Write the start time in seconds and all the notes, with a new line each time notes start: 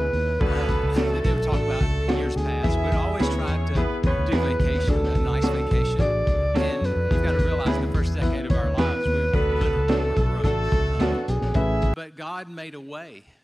Already playing: E4 G#4 B4
0.13 D#2, open hi-hat
0.40 D2 B3 D4 F#4 A4 B4, kick, crash
0.56 snare
0.69 kick, closed hi-hat
0.83 C#2
0.95 A3 D4 F#4 A4, snare, closed hi-hat
1.24 B1, kick, closed hi-hat
1.52 A1 A3 D4 F#4 A4, kick, closed hi-hat
1.81 C#2, kick, closed hi-hat
2.07 A3 D4 F#4 G#4, snare, closed hi-hat
2.14 A4
2.36 D2 G#4, closed hi-hat
2.63 E2 B3 E4 G#4 E5, kick, closed hi-hat
2.92 kick, closed hi-hat
3.20 D2 B3 C#4 E4 G#4 B4 C#5, snare, closed hi-hat
3.47 E2, closed hi-hat
3.75 B3 E4 G#4 B4, kick, closed hi-hat
4.03 E2 B3 B4 C#5, kick, closed hi-hat
4.18 D2
4.31 E2 B3 E4 F#4 G#4 B4, snare, closed hi-hat
4.39 G#4
4.60 D#2, kick, closed hi-hat
4.74 snare
4.88 D2 D4 F#4 G#4 A4, kick, closed hi-hat
4.95 A4
5.03 snare
5.15 kick, closed hi-hat
5.29 C#2
5.42 A3 D4 F#4 A4, snare, closed hi-hat
5.71 B1, kick, closed hi-hat
5.99 A1 D4 F#4 G#4 D5, kick, closed hi-hat
6.27 C#2, kick, closed hi-hat
6.54 D2 A3 D4 F4 F#4 A4 C#5, snare, closed hi-hat
6.61 F#4
6.81 F#2 B4, closed hi-hat
6.96 F2
7.10 E2 B3 E4 G#4, kick, closed hi-hat
7.27 snare
7.39 kick, closed hi-hat
7.65 D2 B3 E4 G#4 B4, snare, closed hi-hat
7.94 E2, kick, closed hi-hat
8.21 B3 E4 B4, kick, closed hi-hat
8.50 E2 C#5, kick, closed hi-hat
8.63 D2
8.77 E2 B3 E4 G#4 B4, snare, closed hi-hat
9.05 D#2, open hi-hat
9.32 D2 B3 D4 F#4 A4 B4, kick, closed hi-hat
9.61 kick, closed hi-hat
9.76 C#2
9.88 A3 D4 F#4 A4 B4, snare, closed hi-hat
10.17 B1, kick, closed hi-hat
10.44 A1 A3 D4 F#4 A4, kick, closed hi-hat
10.72 C#2, kick, closed hi-hat
10.99 D2 A3 D4 F#4 A#4, snare, closed hi-hat
11.07 B4
11.28 B1 G#4, closed hi-hat
11.41 A#1, snare
11.54 A1 A3 C#4 E4 B4 E5, kick, closed hi-hat
11.82 kick, closed hi-hat